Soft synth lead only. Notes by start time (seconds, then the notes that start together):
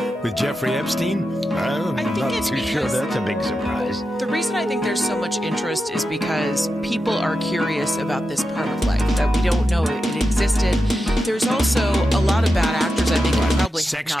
Already playing: B4
0.15 D#5
0.33 E5
0.50 D#5
1.02 C#5
3.28 C#5
3.80 B4
4.32 A#4
4.66 G#4
5.01 F#4
5.10 B4
5.36 G#4
5.70 F#4
5.79 A#4
5.87 G#4